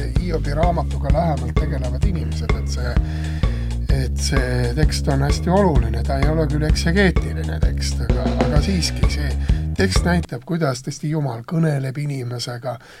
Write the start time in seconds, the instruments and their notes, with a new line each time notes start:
0.15 fingered electric bass G#1, kick, closed hi-hat
0.45 closed hi-hat
0.63 fingered electric bass C#2, kick, cross-stick, closed hi-hat
0.91 closed hi-hat
1.10 fingered electric bass D#2, kick, closed hi-hat
1.37 closed hi-hat
1.57 fingered electric bass C#2, kick, cross-stick, closed hi-hat
1.84 closed hi-hat
2.02 fingered electric bass D#2, kick, closed hi-hat
2.32 closed hi-hat
2.49 fingered electric bass C#2, kick, cross-stick, closed hi-hat
2.77 open hi-hat
2.96 fingered electric bass D#2, kick, closed hi-hat
3.24 closed hi-hat
3.43 fingered electric bass A#1, kick, cross-stick, closed hi-hat
3.71 closed hi-hat
3.89 fingered electric bass C#2, kick, closed hi-hat
4.19 closed hi-hat
4.37 fingered electric bass B1, kick, cross-stick, closed hi-hat
4.64 closed hi-hat
4.83 fingered electric bass C#2, kick, closed hi-hat
5.11 closed hi-hat
5.30 fingered electric bass D#2, kick, cross-stick, closed hi-hat
5.57 closed hi-hat
5.75 fingered electric bass C#2, kick, closed hi-hat
6.05 closed hi-hat
6.23 fingered electric bass B1, kick, cross-stick, closed hi-hat
6.50 closed hi-hat
6.69 fingered electric bass C#2, kick, closed hi-hat
6.97 closed hi-hat
7.16 fingered electric bass D#2, kick, cross-stick, closed hi-hat
7.44 closed hi-hat
7.62 fingered electric bass C#2, kick, closed hi-hat
7.91 closed hi-hat
8.10 fingered electric bass B1, kick, snare
8.25 snare
8.41 snare
8.56 fingered electric bass D#2, kick, crash
8.84 fingered electric bass B1, closed hi-hat
9.03 fingered electric bass C#2, kick, cross-stick, closed hi-hat
9.30 closed hi-hat
9.49 fingered electric bass D#2, kick, closed hi-hat
9.78 fingered electric bass F#2, closed hi-hat
9.96 fingered electric bass D#2, kick, cross-stick, closed hi-hat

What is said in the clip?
Hiobi raamatuga lähemalt tegelevad inimesed, et see et see tekst on hästi oluline, ta ei ole küll eksegeetiline tekst, aga, aga siiski see tekst näitab, kuidas tõesti Jumal kõneleb inimesega,